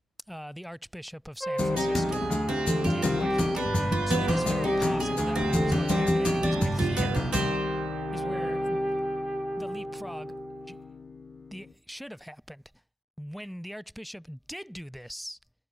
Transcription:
1.41 1.77 C5 loud
1.58 1.93 C2 medium
1.58 1.76 C3 medium
1.58 1.76 D#3 medium
1.58 1.76 G3 medium
1.58 1.76 C4 medium
1.58 1.75 G4 medium
1.58 high conga soft
1.58 maracas medium
1.76 2.13 D#3 soft
1.76 2.12 G3 medium
1.76 2.12 C4 medium
1.76 2.11 D#4 medium
1.76 2.13 G4 loud
1.76 2.11 G4 medium
1.76 high conga soft
1.76 maracas medium
1.95 2.20 B1 medium
1.95 high conga medium
1.95 maracas medium
2.11 2.30 G3 soft
2.11 2.30 C4 soft
2.11 2.29 G4 soft
2.11 2.49 G#4 medium
2.11 2.47 G#4 medium
2.11 high conga soft
2.11 maracas soft
2.21 2.30 C2 medium
2.30 2.47 D2 loud
2.30 muted nylon-string guitar stroke medium
2.30 high conga soft
2.30 maracas medium
2.48 2.83 D2 medium
2.48 2.66 G#3 soft
2.48 2.83 C4 medium
2.48 2.66 C4 soft
2.48 2.66 F4 medium
2.48 2.84 G4 medium
2.48 high conga soft
2.66 2.84 D3 medium
2.66 2.84 G#3 medium
2.66 2.84 C4 medium
2.66 2.82 F4 medium
2.66 high conga medium
2.66 maracas medium
2.84 3.02 G2 medium
2.84 3.02 G#3 soft
2.84 3.02 C4 soft
2.84 3.01 F4 soft
2.84 3.18 F4 medium
2.84 3.02 G4 medium
2.84 high conga medium
2.84 maracas soft
3.02 3.37 C2 medium
3.02 3.20 C3 medium
3.02 3.20 D#3 medium
3.02 3.20 G3 medium
3.02 3.37 C4 medium
3.02 3.20 C4 medium
3.02 3.19 G4 medium
3.02 high conga soft
3.02 maracas medium
3.20 3.57 D#3 medium
3.20 3.56 G3 medium
3.20 3.56 C4 medium
3.20 3.55 G4 medium
3.20 3.57 G4 loud
3.20 high conga soft
3.38 3.64 B1 medium
3.38 3.56 G4 medium
3.38 high conga medium
3.38 maracas medium
3.56 3.73 G3 soft
3.56 3.74 C4 soft
3.56 3.91 D4 medium
3.56 3.74 G4 medium
3.56 4.28 B4 loud
3.56 maracas soft
3.65 3.74 G#1 medium
3.74 3.90 G1 loud
3.74 muted nylon-string guitar stroke medium
3.74 high conga soft
3.74 maracas medium
3.92 4.26 G1 medium
3.92 4.10 B3 soft
3.92 4.09 F4 medium
3.92 4.10 F4 medium
3.92 high conga soft
4.10 4.27 G3 medium
4.10 4.28 B3 medium
4.10 4.27 F4 medium
4.10 high conga medium
4.10 maracas medium
4.27 4.45 B1 medium
4.27 4.47 B3 soft
4.27 4.46 F4 soft
4.27 4.63 G4 medium
4.27 4.62 C5 medium
4.27 high conga medium
4.27 maracas soft
4.45 4.80 C2 medium
4.45 4.64 C3 medium
4.45 4.64 D#3 medium
4.45 4.64 G3 medium
4.45 4.64 C4 medium
4.45 4.63 G4 medium
4.45 high conga soft
4.45 maracas medium
4.64 5.01 D#3 medium
4.64 5.00 G3 medium
4.64 5.00 C4 medium
4.64 4.99 D#4 medium
4.64 4.99 G4 medium
4.64 5.02 G4 medium
4.64 high conga soft
4.81 5.07 B1 loud
4.81 high conga medium
4.81 maracas medium
5.00 5.17 G3 soft
5.00 5.17 C4 soft
5.00 5.17 G4 soft
5.00 5.35 G#4 medium
5.00 5.38 G#4 medium
5.00 high conga soft
5.00 maracas soft
5.09 5.18 C3 medium
5.17 5.34 D2 loud
5.17 muted nylon-string guitar stroke medium
5.17 high conga soft
5.17 maracas medium
5.35 5.70 D2 medium
5.35 5.53 G#3 soft
5.35 5.71 C4 medium
5.35 5.54 C4 medium
5.35 5.53 F4 soft
5.35 5.72 G4 medium
5.35 high conga soft
5.53 5.71 D3 medium
5.53 5.72 G#3 medium
5.53 5.72 C4 medium
5.53 5.71 F4 medium
5.53 high conga medium
5.53 maracas medium
5.71 5.89 D3 loud
5.71 5.90 G#3 soft
5.71 5.90 C4 soft
5.71 5.89 F4 medium
5.71 5.89 G4 medium
5.71 7.12 G4 medium
5.71 high conga medium
5.71 maracas soft
5.89 6.24 C2 medium
5.89 6.07 C3 medium
5.89 6.07 D#3 medium
5.89 6.07 G3 medium
5.89 6.25 C4 medium
5.89 6.07 C4 medium
5.89 6.06 G4 medium
5.89 high conga medium
5.89 maracas medium
6.07 6.44 D#3 medium
6.07 6.43 G3 medium
6.07 6.43 C4 medium
6.07 6.42 G4 medium
6.07 high conga medium
6.07 maracas medium
6.25 6.51 B1 medium
6.25 6.43 G4 medium
6.25 high conga medium
6.25 maracas medium
6.43 6.60 G3 soft
6.43 6.61 C4 soft
6.43 6.78 D4 medium
6.43 6.61 G4 soft
6.43 high conga medium
6.43 maracas soft
6.52 6.61 D2 medium
6.61 6.78 G1 loud
6.61 muted nylon-string guitar stroke medium
6.61 low conga medium
6.61 maracas medium
6.78 7.14 G1 medium
6.78 6.97 B3 soft
6.78 6.96 F4 medium
6.78 6.97 F4 medium
6.78 low conga medium
6.97 7.14 G3 medium
6.97 7.14 B3 medium
6.97 7.15 B3 medium
6.97 7.13 F4 medium
6.97 low conga medium
6.97 maracas medium
7.15 7.32 B1 loud
7.15 7.33 B3 soft
7.15 7.32 F4 medium
7.15 7.32 G4 medium
7.15 low conga medium
7.15 maracas soft
7.32 11.66 C2 medium
7.32 11.69 C3 medium
7.32 11.70 D#3 medium
7.32 11.70 G3 medium
7.32 11.65 C4 medium
7.32 11.71 C4 medium
7.32 11.66 G4 medium
7.32 10.96 G4 medium
7.32 11.71 G4 medium
7.32 11.66 C5 medium
7.32 low conga medium
7.32 maracas medium

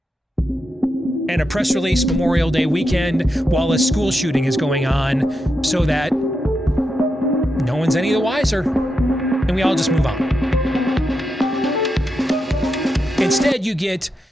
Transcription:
0.38 0.45 C4 medium
0.38 kick loud
0.38 ride medium
0.49 snare soft
0.60 ride medium
0.82 1.03 E4 medium
0.82 snare loud
0.82 ride medium
0.94 snare soft
1.04 1.14 B3 medium
1.04 snare soft
1.04 ride medium
1.15 1.25 E4 medium
1.26 ride medium
1.37 kick medium
1.48 ride medium
1.59 snare soft
1.70 1.77 C5 loud
1.70 snare loud
1.70 ride medium
1.92 2.03 B3 medium
1.92 kick medium
1.92 ride medium
2.04 2.13 C4 medium
2.04 snare soft
2.14 2.21 C4 medium
2.14 ride medium
2.25 snare medium
2.36 kick medium
2.36 ride medium
2.58 2.79 E4 medium
2.58 snare loud
2.58 ride medium
2.70 snare soft
2.80 2.91 B3 medium
2.80 snare soft
2.80 ride medium
2.91 3.02 E4 medium
2.91 kick medium
3.02 ride medium
3.14 snare soft
3.24 kick medium
3.24 ride medium
3.35 snare soft
3.46 3.54 C5 loud
3.46 kick medium
3.46 ride medium
3.57 snare soft
3.68 3.79 B3 medium
3.68 snare soft
3.68 ride medium
3.80 3.90 C4 medium
3.80 snare soft
3.91 3.98 D#4 medium
3.91 kick loud
3.91 ride medium
4.02 snare soft
4.12 ride medium
4.35 4.56 G4 medium
4.35 snare loud
4.35 ride medium
4.47 snare soft
4.56 4.67 D4 medium
4.56 snare soft
4.56 ride medium
4.68 4.78 A4 medium
4.79 ride medium
4.90 kick medium
5.00 ride medium
5.12 snare soft
5.22 5.30 D#5 loud
5.22 snare loud
5.22 ride medium
5.45 5.56 D4 medium
5.45 kick medium
5.45 ride medium
5.56 5.66 D#4 medium
5.56 snare soft
5.67 5.74 D#4 medium
5.67 ride medium
5.78 kick medium
5.78 ride medium
5.90 snare soft
6.01 ride medium
6.11 6.32 G4 medium
6.11 snare loud
6.11 ride medium
6.22 snare soft
6.33 6.44 D4 medium
6.33 ride medium
6.45 6.54 A4 medium
6.45 kick medium
6.55 ride medium
6.67 kick medium
6.77 snare loud
6.77 ride medium
6.89 snare soft
6.99 7.06 D#5 loud
6.99 snare loud
6.99 ride medium
7.21 7.32 D4 medium
7.21 snare soft
7.21 ride medium
7.33 7.43 D#4 medium
7.33 snare soft
7.43 7.51 C4 medium
7.43 kick loud
7.43 ride medium
7.56 snare soft
7.67 ride medium
7.88 8.09 E4 medium
7.88 snare loud
7.88 ride medium
8.00 snare soft
8.10 8.21 B3 medium
8.10 snare soft
8.10 ride medium
8.22 8.31 E4 medium
8.32 ride medium
8.44 kick medium
8.54 ride medium
8.66 snare soft
8.76 8.83 C5 loud
8.76 snare loud
8.76 ride medium
8.98 9.09 B3 medium
8.98 kick medium
8.98 ride medium
9.10 9.19 C4 medium
9.10 snare medium
9.19 9.27 C4 medium
9.19 ride medium
9.32 snare medium
9.42 kick medium
9.42 ride medium
9.64 9.85 E4 medium
9.64 snare loud
9.64 ride medium
9.76 snare soft
9.86 9.97 B3 medium
9.86 snare soft
9.86 ride medium
9.97 10.07 E4 medium
9.97 kick medium
10.08 ride medium
10.20 snare soft
10.30 kick medium
10.30 ride medium
10.42 snare soft
10.52 10.60 C5 loud
10.52 kick loud
10.52 ride medium
10.65 snare soft
10.74 10.85 B3 medium
10.74 snare soft
10.74 ride medium
10.86 10.96 C4 medium
10.86 snare soft
10.96 11.03 D#4 medium
10.96 kick loud
10.96 ride medium
11.08 snare soft
11.19 ride medium
11.40 11.62 G4 medium
11.40 snare loud
11.40 ride medium
11.52 snare soft
11.63 11.73 D4 medium
11.63 snare soft
11.63 ride medium
11.74 11.84 A4 medium
11.85 ride medium
11.97 kick medium
12.07 ride medium
12.19 snare soft
12.29 12.36 D#5 loud
12.29 snare loud
12.29 ride medium
12.51 12.62 D4 medium
12.51 kick medium
12.51 ride medium
12.63 12.72 D#4 medium
12.63 snare medium
12.73 12.80 D#4 medium
12.73 ride medium
12.85 snare soft
12.95 kick medium
12.95 ride medium
13.18 13.39 G4 medium
13.18 snare loud
13.18 ride medium
13.30 snare soft
13.40 13.50 D4 medium
13.40 snare medium
13.40 ride medium
13.45 snare medium
13.45 ride medium

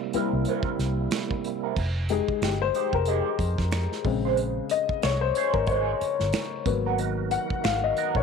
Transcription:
0.00 1.74 C3 medium
0.00 1.74 G3 medium
0.00 1.74 A#3 medium
0.00 1.74 E4 medium
0.13 1.73 G3 medium
0.13 1.73 A#3 medium
0.13 0.32 C4 medium
0.13 1.73 E4 medium
0.13 0.32 E4 medium
0.13 0.32 A#4 medium
0.13 muted fingered electric bass stroke soft
0.13 closed hi-hat medium
0.33 0.44 C2 medium
0.45 0.68 C4 medium
0.45 0.68 E4 medium
0.45 closed hi-hat medium
0.49 0.69 A#4 medium
0.63 muted fingered electric bass stroke soft
0.63 kick loud
0.79 1.06 C2 medium
0.79 snare soft
0.79 closed hi-hat medium
1.11 finger snap medium
1.11 snare loud
1.11 closed hi-hat medium
1.31 kick medium
1.44 closed hi-hat medium
1.64 1.76 C4 soft
1.64 1.76 E4 medium
1.64 1.76 A#4 medium
1.76 2.20 F1 loud
1.76 kick loud
1.76 crash medium
2.09 4.01 G#3 medium
2.09 4.02 D#4 medium
2.09 2.42 G4 soft
2.09 2.44 G#4 medium
2.09 closed hi-hat medium
2.28 kick medium
2.42 2.69 G1 medium
2.42 2.61 G4 medium
2.42 finger snap medium
2.42 snare loud
2.42 closed hi-hat medium
2.62 2.95 C5 loud
2.75 2.92 G#3 medium
2.75 2.92 D#4 medium
2.75 2.92 G4 medium
2.75 closed hi-hat medium
2.93 3.21 F1 medium
2.93 3.08 A#4 medium
2.93 kick medium
3.05 3.28 G#3 medium
3.05 3.29 D#4 medium
3.05 3.29 G4 loud
3.05 3.69 G#4 medium
3.05 closed hi-hat medium
3.39 3.55 F2 medium
3.39 kick loud
3.39 closed hi-hat medium
3.58 3.86 F2 medium
3.58 kick medium
3.58 snare soft
3.71 finger snap medium
3.71 snare loud
3.71 closed hi-hat medium
3.92 snare soft
4.05 4.59 A#1 medium
4.05 4.99 C#3 medium
4.05 4.99 G#3 medium
4.05 4.99 C4 medium
4.05 kick loud
4.05 open hi-hat soft
4.25 4.37 C#4 medium
4.25 4.37 G#4 medium
4.25 4.37 C5 medium
4.37 closed hi-hat medium
4.70 5.01 D#5 loud
4.70 closed hi-hat medium
4.89 kick medium
5.02 5.30 C2 medium
5.02 5.21 C#5 medium
5.02 finger snap medium
5.02 snare medium
5.02 closed hi-hat medium
5.21 5.52 C5 medium
5.35 5.53 C#4 medium
5.35 5.53 G#4 medium
5.35 5.54 C5 medium
5.35 closed hi-hat medium
5.53 5.93 G#1 medium
5.53 5.58 A#4 medium
5.53 kick medium
5.67 5.90 C#4 medium
5.67 6.29 C#5 medium
5.67 kick medium
5.67 closed hi-hat medium
5.71 5.90 G#4 medium
5.71 5.91 C5 medium
6.01 muted fingered electric bass stroke soft
6.01 closed hi-hat medium
6.20 6.31 G1 medium
6.20 snare soft
6.33 finger snap medium
6.33 snare loud
6.33 closed hi-hat medium
6.66 7.36 G#1 loud
6.66 7.60 F#3 medium
6.66 7.60 A#3 medium
6.66 7.60 B3 medium
6.66 kick loud
6.66 closed hi-hat medium
6.86 6.98 B3 soft
6.86 6.98 F#4 medium
6.86 6.98 A#4 medium
6.98 8.23 D#3 medium
6.98 8.23 F#4 medium
6.98 8.23 A#4 medium
6.98 closed hi-hat medium
7.31 7.65 F#5 medium
7.31 closed hi-hat medium
7.50 kick medium
7.64 7.91 G#1 medium
7.64 7.83 F5 loud
7.64 finger snap medium
7.64 snare loud
7.64 closed hi-hat medium
7.84 8.17 D#5 medium
7.97 8.14 B3 medium
7.97 8.14 F#4 medium
7.97 8.14 A#4 medium
7.97 closed hi-hat medium
8.15 8.23 A#1 medium
8.15 8.23 C#5 medium
8.15 kick medium

